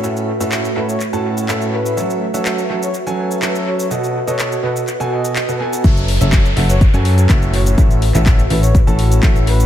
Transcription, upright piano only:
X:1
M:4/4
L:1/16
Q:1/4=124
K:F#dor
V:1 name="Upright piano"
[A,,CFAe]2 z [A,,CFAe]2 z [A,,CFAe] z2 [A,,CFAa]3 [A,,CFAe]4 | [F,CFAe]2 z [F,CFAe]2 z [F,CFAe] z2 [F,CFAg]3 [F,CFAe]4 | [B,,B,FAd]2 z [B,,B,FAd]2 z [B,,B,FAd] z2 [B,,B,FAg]3 z [B,,B,FAd] [B,FAg]2 | [F,CFAe]2 z [F,CFAe]2 z [F,CFAe] z2 [F,CFAg]3 [A,,CFAe]4 |
[A,,CFAe]2 z [A,,CFAe]2 z [A,,CFAe] z2 [A,,CFAa]3 [A,,CFAe]4 |]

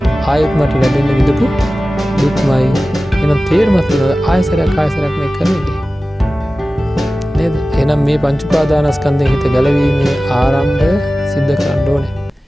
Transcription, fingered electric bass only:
X:1
M:4/4
L:1/16
Q:1/4=78
K:G
V:1 name="Fingered electric bass" clef=bass
A,,,3 A,,,3 A,,,2 A,,,6 F,,,2 | G,,,3 G,,,3 G,,,2 G,,,6 G,,,2 | A,,,3 A,,,3 A,,,2 A,,,6 F,,,2 | G,,,3 G,,,3 G,,,2 G,,,6 G,,,2 |]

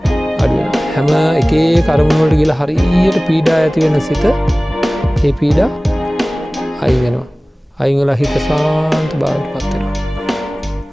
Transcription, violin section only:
X:1
M:4/4
L:1/16
Q:"Swing 16ths" 1/4=88
K:Fm
V:1 name="Violin section"
e3 f6- f a3 z3 | e4 c2 =d4 d3 z3 | z16 | e4 c2 =d4 d3 z3 |]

